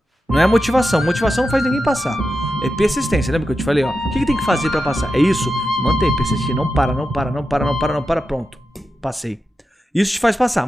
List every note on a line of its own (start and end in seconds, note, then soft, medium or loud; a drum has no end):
0.29 0.56 C6 medium
0.29 taiko medium
0.29 taiko low-mid medium
0.29 taiko high medium
0.53 0.80 D6 medium
0.53 taiko low-mid medium
0.68 taiko high soft
0.77 1.03 F6 medium
0.77 taiko low-mid medium
0.77 taiko high medium
0.91 taiko low-mid medium
1.01 1.25 G6 medium
1.01 taiko low-mid medium
1.15 taiko low-mid medium
1.15 taiko high soft
1.24 1.50 G6 medium
1.24 taiko medium
1.24 taiko low-mid medium
1.24 taiko high medium
1.48 1.98 F6 medium
1.48 taiko low-mid medium
1.62 taiko high soft
1.71 taiko low-mid medium
1.71 taiko high medium
1.86 taiko high soft
1.96 2.22 D6 medium
2.09 taiko high medium
2.19 3.13 C6 medium
2.19 taiko medium
2.19 taiko mid medium
2.19 taiko high medium
2.43 taiko mid medium
2.56 taiko high soft
2.66 taiko mid medium
2.66 taiko high medium
2.81 taiko mid medium
2.90 taiko mid medium
3.03 taiko mid medium
3.03 taiko high soft
3.12 taiko medium
3.12 taiko mid medium
3.12 taiko high medium
3.37 taiko mid medium
3.50 taiko high soft
3.59 taiko mid medium
3.59 taiko high medium
3.73 taiko high soft
3.83 4.30 A#5 medium
3.96 taiko high soft
4.05 taiko medium
4.05 taiko low-mid medium
4.05 taiko high medium
4.19 taiko low-mid medium
4.28 4.53 C6 medium
4.28 taiko low-mid medium
4.42 taiko low-mid medium
4.42 taiko high medium
4.51 4.66 D6 medium
4.51 taiko low-mid medium
4.51 taiko high medium
4.65 4.90 F6 medium
4.73 taiko rim medium
4.88 4.98 D6 medium
4.88 taiko high soft
4.96 7.18 C6 medium
4.96 taiko medium
4.96 taiko low-mid medium
4.96 taiko high medium
5.10 taiko low-mid medium
5.19 taiko low-mid medium
5.33 taiko low-mid medium
5.33 taiko high medium
5.42 taiko low-mid medium
5.42 taiko high medium
5.56 taiko high medium
5.78 taiko high medium
5.87 taiko medium
5.87 taiko low-mid medium
5.87 taiko mid medium
5.87 taiko high medium
6.09 taiko low-mid medium
6.09 taiko mid medium
6.22 taiko high soft
6.30 taiko low-mid medium
6.30 taiko mid medium
6.30 taiko high medium
6.44 taiko low-mid medium
6.44 taiko mid medium
6.52 taiko low-mid medium
6.52 taiko mid medium
6.66 taiko high soft
6.74 taiko medium
6.74 taiko low-mid medium
6.74 taiko mid medium
6.74 taiko high soft
6.88 taiko low-mid medium
6.88 taiko mid medium
7.09 taiko low-mid medium
7.09 taiko mid medium
7.18 taiko low-mid medium
7.18 taiko mid medium
7.18 taiko high medium
7.30 taiko high soft
7.52 taiko high soft
7.61 7.82 C6 medium
7.61 taiko medium
7.61 taiko low-mid medium
7.61 taiko mid medium
7.61 taiko high medium